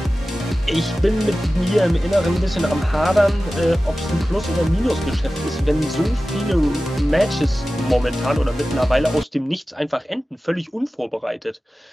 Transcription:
<<
  \new Staff \with { instrumentName = "Analog synth pad" } { \time 4/4 \key bes \dorian \tempo 4 = 130 << { <bes f'>1 | <f aes c'>1 | <ees ees' bes'>1 | <c c'>1 |
<bes f'>1 | } \\ { des'1 | g'1~ | g'1 | e'1 |
des'1 | } >> }
  \new Staff \with { instrumentName = "Supersaw synth" } { \time 4/4 \key bes \dorian <f bes des' bes' des''>8. <f bes des' bes' ees''>8 <f bes des' bes' des''>16 <f bes des' bes' ees''>8 <f bes des' bes' c''>16 <f bes des' bes' c''>8 <f bes des' bes' des''>16 r16 <f bes des' bes' ees''>16 <f bes des' bes' f''>8 | <f aes c' g' c''>8. <f aes c' g' ees''>8 <f aes c' g' c''>16 <f aes c' g' ees''>8 <f aes c' g' bes'>16 <f aes c' g' bes'>8 <f aes c' g' c''>16 r16 <f aes c' g' ees''>16 <f aes c' g' f''>8 | <ees g bes g' bes'>8. <ees g bes g' c''>8 <ees g bes g' bes'>16 <ees g bes g' c''>8 <ees g bes g' bes'>16 <ees g bes g' bes'>8 <ees g bes g' bes'>16 r16 <ees g bes g' c''>16 <ees g bes g' des''>8 | <e g c' g' c''>8. <e g c' g' e''>8 <e g c' g' c''>16 <e g c' g' e''>8 <e g c' g' bes'>16 <e g c' g' bes'>8 <e g c' g' c''>16 r16 <e g c' g' e''>16 <e g c' g' c''>8 |
<f bes des' bes' des''>8. <f bes des' bes' ees''>8 <f bes des' bes' des''>16 <f bes des' bes' ees''>8 <f bes des' bes' c''>16 <f bes des' bes' c''>8 <f bes des' bes' ees''>16 <f bes des' bes' ees''>16 r16 <f bes des' bes' ees''>16 <f bes des' bes' f''>16 | }
  \new Staff \with { instrumentName = "Analog synth bass" } { \clef bass \time 4/4 \key bes \dorian bes,,8. bes,,8 bes,,16 bes,,8 bes,,16 bes,,8 bes,,8 bes,,16 bes,,8 | f,,8. f,,8 f,,16 f,,8 f,,16 f,,8 f,,8 f,16 f,,8 | ees,,8. ees,,8 ees,,16 ees,,8 ees,,16 ees,,8 ees,,8 ees,16 ees,8 | c,8. c,8 c,16 c,8 c,16 c,8 c,8 c,16 c,8 |
bes,,8. bes,,8 bes,,16 bes,,8 bes,,16 bes,,8 bes,,16 bes,,8 bes,,16 bes,,16 | }
  \new DrumStaff \with { instrumentName = "Drums" } \drummode { \time 4/4 <hh bd>16 hh16 hho16 hh16 <hh bd sn>16 hh16 hho16 hh16 <hh bd>16 hh16 hho16 hh16 <hh bd sn>16 hh16 hho16 hh16 | <hh bd>16 hh16 hho16 hh16 <hh bd sn>16 hh16 hho16 hh16 <hh bd>16 <hh sn>16 hho16 hh16 <hh bd sn>16 hh16 hho16 hh16 | <hh bd>16 hh16 hho16 hh16 <hh bd sn>16 hh16 hho16 hh16 <hh bd>16 hh16 hho16 hh16 <hh bd sn>16 hh16 hho16 hh16 | <hh bd>16 hh16 hho16 hh16 <hh bd sn>16 hh16 hho16 hh16 <hh bd>16 <hh sn>16 hho16 hh16 <hh bd sn>16 hh16 hho16 hh16 |
<hh bd>16 hh16 hho16 <hh sn>16 <hh bd sn>16 hh16 hho16 hh16 <hh bd>16 hh16 hho16 hh16 <hh bd sn>16 hh16 hho16 hh16 | }
>>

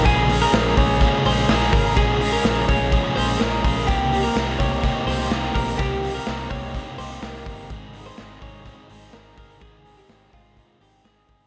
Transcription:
<<
  \new Staff \with { instrumentName = "Clean electric guitar" } { \time 4/4 \key c \phrygian \tempo 4 = 126 aes'8. bes'8. des''4 c''8 bes'8 bes'8 | aes'8. bes'8. des''4 c''8 bes'4 | g'8. bes'8. des''4 c''8 bes'8 bes'8 | g'8. bes'8. des''4 c''8 bes'4 |
aes'8. c''8. des''4 c''8 bes'8 bes'8 | aes'8. g'8. f'4 g'8 aes'4 | }
  \new Staff \with { instrumentName = "Overdriven electric guitar" } { \time 4/4 \key c \phrygian <bes, f aes des' aes'>8 <aes des' aes'>8 <f aes des' aes'>8 <aes des' aes'>8 <bes, f aes des' aes'>8 <aes des' aes'>8 <f aes des' aes'>8 <aes des' aes'>8 | <bes, f aes des' aes'>8 <aes des' aes'>8 <f aes des' aes'>8 <aes des' aes'>8 <bes, f aes des' aes'>8 <aes des' aes'>8 <f aes des' aes'>8 <aes des' aes'>8 | <c ees bes c' g'>8 <bes c' g'>8 <ees bes c' g'>8 <bes c' g'>8 <c ees bes c' g'>8 <bes c' g'>8 <ees bes c' g'>8 <bes c' g'>8 | <c ees bes c' g'>8 <bes c' g'>8 <ees bes c' g'>8 <bes c' g'>8 <c ees bes c' g'>8 <bes c' g'>8 <ees bes c' g'>8 <bes c' g'>8 |
<aes, ees aes c' ees' aes'>8 <aes c' ees' aes'>8 <aes c' ees' aes'>8 <aes c' ees' aes'>8 <aes, ees aes c' ees' aes'>8 <aes c' ees' aes'>8 <aes c' ees' aes'>8 <aes c' ees' aes'>8 | <aes, ees aes c' ees' aes'>8 <aes c' ees' aes'>8 <aes c' ees' aes'>8 <aes c' ees' aes'>8 <aes, ees aes c' ees' aes'>8 <aes c' ees' aes'>8 <aes c' ees' aes'>8 <aes c' ees' aes'>8 | }
  \new Staff \with { instrumentName = "String section" } { \clef bass \time 4/4 \key c \phrygian << { <des aes'>1~ | <des aes'>1 | <c ees'>1~ | <c ees'>1~ |
<c ees'>1~ | <c ees'>1 | } \\ { bes1~ | bes1~ | bes1~ | bes1 |
aes1 | aes1 | } >> }
  \new Staff \with { instrumentName = "Fingered electric bass" } { \clef bass \time 4/4 \key c \phrygian bes,,4 bes,,8 bes,,8. r16 bes,,8 bes,,8 aes,,8 | bes,,4 bes,,8 bes,,8. r16 bes,,8 bes,,8 bes,,8 | c,4 c,8 c,8. r16 c,8 c,8 bes,,8 | c,4 c,8 c,8. r16 c,8 c,8 g,,8 |
aes,,4 aes,,8 aes,,8. r16 aes,,8 aes,,8 g,,8 | aes,,4 aes,,8 aes,,8. r16 aes,,8 aes,,8 g,,8 | }
  \new DrumStaff \with { instrumentName = "Drums" } \drummode { \time 4/4 <hho hhp bd>8 <hho hhp>8 <hho hhp sn>8 <hho hhp bd>8 <hho hhp bd sn>8 <hho hhp>8 <hho hhp sn>8 <hho hhp bd>8 | <hho hhp bd>8 <hho hhp>8 <hho hhp sn>8 <hho hhp bd>8 <hho hhp bd>8 <hho hhp>8 <hho hhp sn>8 <hho hhp bd>8 | <hho hhp bd>8 <hho hhp>8 <hho hhp sn>8 <hho hhp bd>8 <hho hhp bd sn>8 <hho hhp>8 <hho hhp sn>8 <hho hhp bd>8 | <hho hhp bd>8 <hho hhp>8 <hho hhp sn>8 <hho hhp bd>8 <hho hhp bd sn>8 <hho hhp>8 <hho hhp sn>8 <hho hhp bd>8 |
<hho hhp bd>8 <hho hhp>8 <hho hhp sn>8 <hho hhp bd>8 <hho hhp bd sn>8 <hho hhp>8 <hho hhp sn>8 <hho hhp bd>8 | <hho hhp bd>8 <hho hhp>8 <hho hhp sn>8 <hho hhp bd>8 <hho hhp bd sn>8 <hho hhp>8 <hho hhp sn>8 <hho hhp bd>8 | }
>>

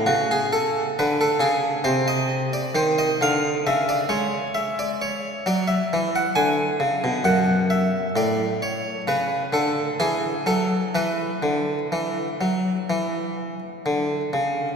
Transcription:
<<
  \new Staff \with { instrumentName = "Harpsichord" } { \time 4/4 \key e \mixolydian \tempo 4 = 66 fis'16 gis'16 a'8 b'16 a'16 gis'8 c''16 ees''8 d''16 c''16 ees''16 f''8 | e''16 d''16 cis''8 e''16 d''16 cis''8 d''16 e''8 fis''16 gis''4 | fis''8 e''8 d''8 cis''8 b'8 a'8 gis'8 a'8 | b'2. r4 | }
  \new Staff \with { instrumentName = "Harpsichord" } { \clef bass \time 4/4 \key e \mixolydian cis4 d8 cis8 c4 ees8 d8 | cis8 gis4. fis8 e8 d8 cis16 b,16 | fis,4 a,4 cis8 d8 e8 fis8 | e8 d8 e8 fis8 e4 d8 cis8 | }
>>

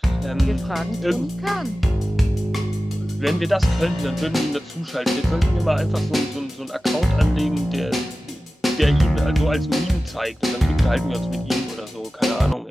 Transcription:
<<
  \new Staff \with { instrumentName = "Picked electric bass" } { \clef bass \time 5/4 \key bes \mixolydian \tempo 4 = 167 bes,,1~ bes,,4 | aes,,1~ aes,,4 | bes,,2 r2 r8 bes,,8 | aes,,2 r2 r8 a,,8 |
bes,,2 r2 r8 d,8 | ees,2 r2 r8 ees,8 | bes,,2 r2 r8 g,,8 | }
  \new DrumStaff \with { instrumentName = "Drums" } \drummode { \time 5/4 <hh bd>8 hh8 <hh bd>8 hh8 <hh ss>8 hh8 hh8 hh8 <hh ss>8 hh8 | <hh bd>8 hh8 <hh bd>8 hh8 <hh ss>8 hh8 hh8 hh8 <hh ss>8 hh8 | <cymc bd>8 hh8 hh8 <hh sn>8 <hh sn>8 hh8 hh8 <hh sn>8 <hh sn>8 <hh bd>8 | <hh bd>8 hh8 hh8 <hh sn>8 <hh sn>8 hh8 hh8 hh8 <hh sn>8 <hh bd>8 |
<hh bd>8 hh8 hh8 hh8 <hh sn>8 hh8 hh8 hh8 <hh sn>8 <hh bd>8 | <hh bd>8 <hh bd>8 <hh bd>8 hh8 <hh sn>8 <hh bd>8 hh8 hh8 <hh sn>8 <hh bd>8 | <hh bd>8 hh8 hh8 hh8 <hh sn>8 <hh sn>8 hh8 hh8 <hh sn>8 <hh bd>8 | }
>>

